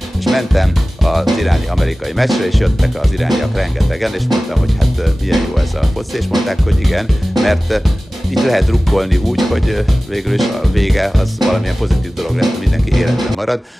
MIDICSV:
0, 0, Header, 1, 4, 480
1, 0, Start_track
1, 0, Tempo, 505902
1, 1688, Time_signature, 4, 2, 24, 8
1, 12665, End_track
2, 0, Start_track
2, 0, Title_t, "Fingered electric bass"
2, 0, Program_c, 0, 33
2, 137, Note_on_c, 0, 42, 109
2, 229, Note_off_c, 0, 42, 0
2, 484, Note_on_c, 0, 40, 95
2, 727, Note_off_c, 0, 40, 0
2, 727, Note_on_c, 0, 42, 117
2, 823, Note_off_c, 0, 42, 0
2, 1094, Note_on_c, 0, 42, 104
2, 1187, Note_off_c, 0, 42, 0
2, 1331, Note_on_c, 0, 40, 77
2, 1426, Note_off_c, 0, 40, 0
2, 1442, Note_on_c, 0, 33, 100
2, 1540, Note_off_c, 0, 33, 0
2, 1570, Note_on_c, 0, 34, 77
2, 1665, Note_off_c, 0, 34, 0
2, 1688, Note_on_c, 0, 35, 113
2, 1784, Note_off_c, 0, 35, 0
2, 2052, Note_on_c, 0, 47, 97
2, 2146, Note_off_c, 0, 47, 0
2, 2410, Note_on_c, 0, 45, 87
2, 2601, Note_off_c, 0, 45, 0
2, 2652, Note_on_c, 0, 47, 117
2, 2747, Note_off_c, 0, 47, 0
2, 3018, Note_on_c, 0, 47, 110
2, 3110, Note_off_c, 0, 47, 0
2, 3253, Note_on_c, 0, 45, 88
2, 3347, Note_off_c, 0, 45, 0
2, 3371, Note_on_c, 0, 33, 100
2, 3466, Note_off_c, 0, 33, 0
2, 3489, Note_on_c, 0, 34, 90
2, 3585, Note_off_c, 0, 34, 0
2, 3612, Note_on_c, 0, 35, 118
2, 3707, Note_off_c, 0, 35, 0
2, 3978, Note_on_c, 0, 47, 102
2, 4070, Note_off_c, 0, 47, 0
2, 4333, Note_on_c, 0, 45, 91
2, 4524, Note_off_c, 0, 45, 0
2, 4569, Note_on_c, 0, 47, 112
2, 4665, Note_off_c, 0, 47, 0
2, 4696, Note_on_c, 0, 37, 95
2, 4789, Note_off_c, 0, 37, 0
2, 4936, Note_on_c, 0, 35, 93
2, 5029, Note_off_c, 0, 35, 0
2, 5056, Note_on_c, 0, 30, 95
2, 5149, Note_off_c, 0, 30, 0
2, 5284, Note_on_c, 0, 28, 81
2, 5382, Note_off_c, 0, 28, 0
2, 5411, Note_on_c, 0, 29, 79
2, 5506, Note_off_c, 0, 29, 0
2, 5532, Note_on_c, 0, 30, 110
2, 5626, Note_off_c, 0, 30, 0
2, 5888, Note_on_c, 0, 42, 101
2, 5984, Note_off_c, 0, 42, 0
2, 6251, Note_on_c, 0, 40, 87
2, 6442, Note_off_c, 0, 40, 0
2, 6494, Note_on_c, 0, 42, 117
2, 6588, Note_off_c, 0, 42, 0
2, 6849, Note_on_c, 0, 42, 111
2, 6945, Note_off_c, 0, 42, 0
2, 7097, Note_on_c, 0, 40, 88
2, 7189, Note_off_c, 0, 40, 0
2, 7213, Note_on_c, 0, 28, 94
2, 7307, Note_off_c, 0, 28, 0
2, 7335, Note_on_c, 0, 29, 85
2, 7429, Note_off_c, 0, 29, 0
2, 7451, Note_on_c, 0, 30, 110
2, 7546, Note_off_c, 0, 30, 0
2, 7817, Note_on_c, 0, 42, 101
2, 7910, Note_off_c, 0, 42, 0
2, 8178, Note_on_c, 0, 40, 94
2, 8416, Note_off_c, 0, 40, 0
2, 8416, Note_on_c, 0, 42, 120
2, 8509, Note_off_c, 0, 42, 0
2, 8764, Note_on_c, 0, 42, 101
2, 8862, Note_off_c, 0, 42, 0
2, 9011, Note_on_c, 0, 40, 75
2, 9106, Note_off_c, 0, 40, 0
2, 9136, Note_on_c, 0, 33, 96
2, 9229, Note_off_c, 0, 33, 0
2, 9253, Note_on_c, 0, 34, 87
2, 9347, Note_off_c, 0, 34, 0
2, 9377, Note_on_c, 0, 35, 114
2, 9470, Note_off_c, 0, 35, 0
2, 9739, Note_on_c, 0, 47, 108
2, 9831, Note_off_c, 0, 47, 0
2, 10100, Note_on_c, 0, 42, 96
2, 10287, Note_off_c, 0, 42, 0
2, 10578, Note_on_c, 0, 45, 90
2, 10766, Note_off_c, 0, 45, 0
2, 10934, Note_on_c, 0, 45, 82
2, 11028, Note_off_c, 0, 45, 0
2, 11059, Note_on_c, 0, 33, 92
2, 11151, Note_off_c, 0, 33, 0
2, 11182, Note_on_c, 0, 34, 85
2, 11273, Note_off_c, 0, 34, 0
2, 11300, Note_on_c, 0, 35, 127
2, 11392, Note_off_c, 0, 35, 0
2, 11666, Note_on_c, 0, 47, 101
2, 11755, Note_off_c, 0, 47, 0
2, 12015, Note_on_c, 0, 45, 78
2, 12205, Note_off_c, 0, 45, 0
2, 12260, Note_on_c, 0, 47, 111
2, 12352, Note_off_c, 0, 47, 0
2, 12378, Note_on_c, 0, 47, 103
2, 12471, Note_off_c, 0, 47, 0
2, 12607, Note_on_c, 0, 45, 103
2, 12665, Note_off_c, 0, 45, 0
2, 12665, End_track
3, 0, Start_track
3, 0, Title_t, "Muted fingered electric bass strokes"
3, 21, Note_on_c, 9, 29, 53
3, 116, Note_off_c, 9, 29, 0
3, 962, Note_on_c, 9, 29, 48
3, 1056, Note_off_c, 9, 29, 0
3, 1939, Note_on_c, 9, 29, 52
3, 2034, Note_off_c, 9, 29, 0
3, 2886, Note_on_c, 9, 29, 50
3, 2981, Note_off_c, 9, 29, 0
3, 3861, Note_on_c, 9, 29, 46
3, 3956, Note_off_c, 9, 29, 0
3, 5762, Note_on_c, 9, 29, 48
3, 5857, Note_off_c, 9, 29, 0
3, 6733, Note_on_c, 9, 29, 53
3, 6828, Note_off_c, 9, 29, 0
3, 7694, Note_on_c, 9, 29, 46
3, 7789, Note_off_c, 9, 29, 0
3, 8654, Note_on_c, 9, 29, 47
3, 8749, Note_off_c, 9, 29, 0
3, 9623, Note_on_c, 9, 29, 49
3, 9718, Note_off_c, 9, 29, 0
3, 11545, Note_on_c, 9, 29, 47
3, 11640, Note_off_c, 9, 29, 0
3, 12665, End_track
4, 0, Start_track
4, 0, Title_t, "Drums"
4, 6, Note_on_c, 9, 42, 77
4, 7, Note_on_c, 9, 38, 35
4, 101, Note_off_c, 9, 42, 0
4, 102, Note_off_c, 9, 38, 0
4, 122, Note_on_c, 9, 42, 57
4, 217, Note_off_c, 9, 42, 0
4, 249, Note_on_c, 9, 38, 117
4, 343, Note_off_c, 9, 38, 0
4, 365, Note_on_c, 9, 42, 68
4, 460, Note_off_c, 9, 42, 0
4, 479, Note_on_c, 9, 42, 57
4, 483, Note_on_c, 9, 36, 94
4, 574, Note_off_c, 9, 42, 0
4, 578, Note_off_c, 9, 36, 0
4, 595, Note_on_c, 9, 42, 49
4, 603, Note_on_c, 9, 36, 87
4, 690, Note_off_c, 9, 42, 0
4, 698, Note_off_c, 9, 36, 0
4, 717, Note_on_c, 9, 42, 91
4, 725, Note_on_c, 9, 36, 100
4, 812, Note_off_c, 9, 42, 0
4, 820, Note_off_c, 9, 36, 0
4, 836, Note_on_c, 9, 42, 60
4, 931, Note_off_c, 9, 42, 0
4, 961, Note_on_c, 9, 36, 112
4, 964, Note_on_c, 9, 42, 77
4, 1056, Note_off_c, 9, 36, 0
4, 1059, Note_off_c, 9, 42, 0
4, 1084, Note_on_c, 9, 42, 53
4, 1179, Note_off_c, 9, 42, 0
4, 1203, Note_on_c, 9, 38, 118
4, 1298, Note_off_c, 9, 38, 0
4, 1319, Note_on_c, 9, 42, 46
4, 1414, Note_off_c, 9, 42, 0
4, 1434, Note_on_c, 9, 46, 83
4, 1439, Note_on_c, 9, 36, 95
4, 1441, Note_on_c, 9, 38, 36
4, 1529, Note_off_c, 9, 46, 0
4, 1534, Note_off_c, 9, 36, 0
4, 1536, Note_off_c, 9, 38, 0
4, 1555, Note_on_c, 9, 42, 48
4, 1650, Note_off_c, 9, 42, 0
4, 1684, Note_on_c, 9, 42, 76
4, 1685, Note_on_c, 9, 36, 99
4, 1778, Note_off_c, 9, 42, 0
4, 1780, Note_off_c, 9, 36, 0
4, 1810, Note_on_c, 9, 42, 52
4, 1905, Note_off_c, 9, 42, 0
4, 1935, Note_on_c, 9, 42, 79
4, 2030, Note_off_c, 9, 42, 0
4, 2052, Note_on_c, 9, 42, 51
4, 2147, Note_off_c, 9, 42, 0
4, 2176, Note_on_c, 9, 38, 106
4, 2271, Note_off_c, 9, 38, 0
4, 2290, Note_on_c, 9, 42, 65
4, 2384, Note_off_c, 9, 42, 0
4, 2409, Note_on_c, 9, 42, 49
4, 2410, Note_on_c, 9, 36, 105
4, 2504, Note_off_c, 9, 42, 0
4, 2505, Note_off_c, 9, 36, 0
4, 2525, Note_on_c, 9, 42, 50
4, 2530, Note_on_c, 9, 36, 92
4, 2620, Note_off_c, 9, 42, 0
4, 2625, Note_off_c, 9, 36, 0
4, 2644, Note_on_c, 9, 42, 98
4, 2650, Note_on_c, 9, 36, 95
4, 2739, Note_off_c, 9, 42, 0
4, 2745, Note_off_c, 9, 36, 0
4, 2768, Note_on_c, 9, 42, 55
4, 2863, Note_off_c, 9, 42, 0
4, 2883, Note_on_c, 9, 42, 70
4, 2886, Note_on_c, 9, 36, 107
4, 2978, Note_off_c, 9, 42, 0
4, 2981, Note_off_c, 9, 36, 0
4, 3008, Note_on_c, 9, 42, 61
4, 3103, Note_off_c, 9, 42, 0
4, 3127, Note_on_c, 9, 38, 116
4, 3221, Note_off_c, 9, 38, 0
4, 3247, Note_on_c, 9, 42, 47
4, 3342, Note_off_c, 9, 42, 0
4, 3366, Note_on_c, 9, 46, 92
4, 3461, Note_off_c, 9, 46, 0
4, 3485, Note_on_c, 9, 42, 45
4, 3580, Note_off_c, 9, 42, 0
4, 3607, Note_on_c, 9, 42, 79
4, 3610, Note_on_c, 9, 36, 100
4, 3702, Note_off_c, 9, 42, 0
4, 3705, Note_off_c, 9, 36, 0
4, 3727, Note_on_c, 9, 42, 49
4, 3822, Note_off_c, 9, 42, 0
4, 3853, Note_on_c, 9, 42, 75
4, 3854, Note_on_c, 9, 38, 36
4, 3947, Note_off_c, 9, 42, 0
4, 3949, Note_off_c, 9, 38, 0
4, 3968, Note_on_c, 9, 42, 50
4, 4063, Note_off_c, 9, 42, 0
4, 4085, Note_on_c, 9, 38, 102
4, 4180, Note_off_c, 9, 38, 0
4, 4207, Note_on_c, 9, 42, 60
4, 4302, Note_off_c, 9, 42, 0
4, 4329, Note_on_c, 9, 42, 62
4, 4331, Note_on_c, 9, 36, 95
4, 4424, Note_off_c, 9, 42, 0
4, 4426, Note_off_c, 9, 36, 0
4, 4442, Note_on_c, 9, 42, 51
4, 4451, Note_on_c, 9, 36, 93
4, 4537, Note_off_c, 9, 42, 0
4, 4546, Note_off_c, 9, 36, 0
4, 4564, Note_on_c, 9, 42, 93
4, 4570, Note_on_c, 9, 36, 105
4, 4659, Note_off_c, 9, 42, 0
4, 4665, Note_off_c, 9, 36, 0
4, 4688, Note_on_c, 9, 42, 61
4, 4783, Note_off_c, 9, 42, 0
4, 4804, Note_on_c, 9, 42, 68
4, 4807, Note_on_c, 9, 36, 94
4, 4899, Note_off_c, 9, 42, 0
4, 4902, Note_off_c, 9, 36, 0
4, 4924, Note_on_c, 9, 42, 56
4, 5019, Note_off_c, 9, 42, 0
4, 5046, Note_on_c, 9, 38, 123
4, 5141, Note_off_c, 9, 38, 0
4, 5165, Note_on_c, 9, 42, 43
4, 5259, Note_off_c, 9, 42, 0
4, 5282, Note_on_c, 9, 46, 83
4, 5285, Note_on_c, 9, 36, 90
4, 5290, Note_on_c, 9, 38, 40
4, 5377, Note_off_c, 9, 46, 0
4, 5380, Note_off_c, 9, 36, 0
4, 5385, Note_off_c, 9, 38, 0
4, 5410, Note_on_c, 9, 42, 47
4, 5505, Note_off_c, 9, 42, 0
4, 5531, Note_on_c, 9, 36, 108
4, 5533, Note_on_c, 9, 42, 83
4, 5626, Note_off_c, 9, 36, 0
4, 5628, Note_off_c, 9, 42, 0
4, 5651, Note_on_c, 9, 42, 48
4, 5746, Note_off_c, 9, 42, 0
4, 5776, Note_on_c, 9, 42, 77
4, 5777, Note_on_c, 9, 38, 36
4, 5871, Note_off_c, 9, 42, 0
4, 5872, Note_off_c, 9, 38, 0
4, 5896, Note_on_c, 9, 42, 55
4, 5990, Note_off_c, 9, 42, 0
4, 6010, Note_on_c, 9, 38, 113
4, 6104, Note_off_c, 9, 38, 0
4, 6129, Note_on_c, 9, 42, 56
4, 6223, Note_off_c, 9, 42, 0
4, 6248, Note_on_c, 9, 42, 51
4, 6251, Note_on_c, 9, 36, 88
4, 6343, Note_off_c, 9, 42, 0
4, 6345, Note_off_c, 9, 36, 0
4, 6373, Note_on_c, 9, 36, 97
4, 6374, Note_on_c, 9, 42, 54
4, 6467, Note_off_c, 9, 36, 0
4, 6469, Note_off_c, 9, 42, 0
4, 6492, Note_on_c, 9, 42, 92
4, 6493, Note_on_c, 9, 36, 98
4, 6587, Note_off_c, 9, 42, 0
4, 6588, Note_off_c, 9, 36, 0
4, 6617, Note_on_c, 9, 42, 59
4, 6712, Note_off_c, 9, 42, 0
4, 6730, Note_on_c, 9, 36, 107
4, 6737, Note_on_c, 9, 42, 74
4, 6825, Note_off_c, 9, 36, 0
4, 6831, Note_off_c, 9, 42, 0
4, 6855, Note_on_c, 9, 42, 60
4, 6950, Note_off_c, 9, 42, 0
4, 6981, Note_on_c, 9, 38, 115
4, 7076, Note_off_c, 9, 38, 0
4, 7094, Note_on_c, 9, 42, 47
4, 7189, Note_off_c, 9, 42, 0
4, 7215, Note_on_c, 9, 46, 82
4, 7310, Note_off_c, 9, 46, 0
4, 7331, Note_on_c, 9, 42, 43
4, 7426, Note_off_c, 9, 42, 0
4, 7451, Note_on_c, 9, 36, 112
4, 7453, Note_on_c, 9, 42, 83
4, 7546, Note_off_c, 9, 36, 0
4, 7548, Note_off_c, 9, 42, 0
4, 7574, Note_on_c, 9, 42, 49
4, 7669, Note_off_c, 9, 42, 0
4, 7703, Note_on_c, 9, 42, 81
4, 7705, Note_on_c, 9, 38, 40
4, 7798, Note_off_c, 9, 42, 0
4, 7799, Note_off_c, 9, 38, 0
4, 7817, Note_on_c, 9, 42, 60
4, 7911, Note_off_c, 9, 42, 0
4, 7934, Note_on_c, 9, 38, 105
4, 8029, Note_off_c, 9, 38, 0
4, 8056, Note_on_c, 9, 42, 62
4, 8151, Note_off_c, 9, 42, 0
4, 8175, Note_on_c, 9, 36, 92
4, 8177, Note_on_c, 9, 42, 62
4, 8270, Note_off_c, 9, 36, 0
4, 8272, Note_off_c, 9, 42, 0
4, 8290, Note_on_c, 9, 42, 53
4, 8294, Note_on_c, 9, 36, 89
4, 8385, Note_off_c, 9, 42, 0
4, 8389, Note_off_c, 9, 36, 0
4, 8411, Note_on_c, 9, 42, 92
4, 8416, Note_on_c, 9, 36, 100
4, 8506, Note_off_c, 9, 42, 0
4, 8511, Note_off_c, 9, 36, 0
4, 8536, Note_on_c, 9, 42, 50
4, 8631, Note_off_c, 9, 42, 0
4, 8652, Note_on_c, 9, 36, 106
4, 8654, Note_on_c, 9, 42, 73
4, 8747, Note_off_c, 9, 36, 0
4, 8749, Note_off_c, 9, 42, 0
4, 8779, Note_on_c, 9, 42, 58
4, 8874, Note_off_c, 9, 42, 0
4, 8899, Note_on_c, 9, 38, 127
4, 8994, Note_off_c, 9, 38, 0
4, 9017, Note_on_c, 9, 42, 42
4, 9112, Note_off_c, 9, 42, 0
4, 9135, Note_on_c, 9, 36, 94
4, 9139, Note_on_c, 9, 46, 77
4, 9230, Note_off_c, 9, 36, 0
4, 9234, Note_off_c, 9, 46, 0
4, 9261, Note_on_c, 9, 42, 47
4, 9356, Note_off_c, 9, 42, 0
4, 9378, Note_on_c, 9, 36, 108
4, 9380, Note_on_c, 9, 42, 80
4, 9473, Note_off_c, 9, 36, 0
4, 9475, Note_off_c, 9, 42, 0
4, 9497, Note_on_c, 9, 42, 53
4, 9591, Note_off_c, 9, 42, 0
4, 9624, Note_on_c, 9, 42, 70
4, 9719, Note_off_c, 9, 42, 0
4, 9742, Note_on_c, 9, 42, 52
4, 9837, Note_off_c, 9, 42, 0
4, 9859, Note_on_c, 9, 38, 96
4, 9954, Note_off_c, 9, 38, 0
4, 9978, Note_on_c, 9, 42, 65
4, 10073, Note_off_c, 9, 42, 0
4, 10099, Note_on_c, 9, 36, 89
4, 10101, Note_on_c, 9, 42, 60
4, 10194, Note_off_c, 9, 36, 0
4, 10196, Note_off_c, 9, 42, 0
4, 10219, Note_on_c, 9, 42, 49
4, 10220, Note_on_c, 9, 36, 92
4, 10314, Note_off_c, 9, 42, 0
4, 10315, Note_off_c, 9, 36, 0
4, 10339, Note_on_c, 9, 42, 87
4, 10340, Note_on_c, 9, 36, 99
4, 10434, Note_off_c, 9, 42, 0
4, 10435, Note_off_c, 9, 36, 0
4, 10465, Note_on_c, 9, 42, 57
4, 10559, Note_off_c, 9, 42, 0
4, 10577, Note_on_c, 9, 36, 109
4, 10585, Note_on_c, 9, 42, 78
4, 10672, Note_off_c, 9, 36, 0
4, 10680, Note_off_c, 9, 42, 0
4, 10700, Note_on_c, 9, 42, 58
4, 10795, Note_off_c, 9, 42, 0
4, 10824, Note_on_c, 9, 38, 120
4, 10919, Note_off_c, 9, 38, 0
4, 10939, Note_on_c, 9, 42, 42
4, 11034, Note_off_c, 9, 42, 0
4, 11058, Note_on_c, 9, 46, 85
4, 11066, Note_on_c, 9, 38, 37
4, 11153, Note_off_c, 9, 46, 0
4, 11160, Note_off_c, 9, 38, 0
4, 11175, Note_on_c, 9, 42, 52
4, 11270, Note_off_c, 9, 42, 0
4, 11297, Note_on_c, 9, 36, 109
4, 11299, Note_on_c, 9, 42, 72
4, 11392, Note_off_c, 9, 36, 0
4, 11394, Note_off_c, 9, 42, 0
4, 11417, Note_on_c, 9, 42, 51
4, 11512, Note_off_c, 9, 42, 0
4, 11543, Note_on_c, 9, 42, 77
4, 11545, Note_on_c, 9, 38, 36
4, 11638, Note_off_c, 9, 42, 0
4, 11640, Note_off_c, 9, 38, 0
4, 11656, Note_on_c, 9, 42, 53
4, 11751, Note_off_c, 9, 42, 0
4, 11780, Note_on_c, 9, 38, 105
4, 11875, Note_off_c, 9, 38, 0
4, 11899, Note_on_c, 9, 42, 66
4, 11994, Note_off_c, 9, 42, 0
4, 12015, Note_on_c, 9, 42, 58
4, 12017, Note_on_c, 9, 36, 88
4, 12110, Note_off_c, 9, 42, 0
4, 12112, Note_off_c, 9, 36, 0
4, 12135, Note_on_c, 9, 42, 48
4, 12137, Note_on_c, 9, 36, 79
4, 12230, Note_off_c, 9, 42, 0
4, 12232, Note_off_c, 9, 36, 0
4, 12257, Note_on_c, 9, 36, 93
4, 12262, Note_on_c, 9, 38, 65
4, 12351, Note_off_c, 9, 36, 0
4, 12357, Note_off_c, 9, 38, 0
4, 12387, Note_on_c, 9, 38, 59
4, 12482, Note_off_c, 9, 38, 0
4, 12503, Note_on_c, 9, 38, 80
4, 12598, Note_off_c, 9, 38, 0
4, 12625, Note_on_c, 9, 38, 78
4, 12665, Note_off_c, 9, 38, 0
4, 12665, End_track
0, 0, End_of_file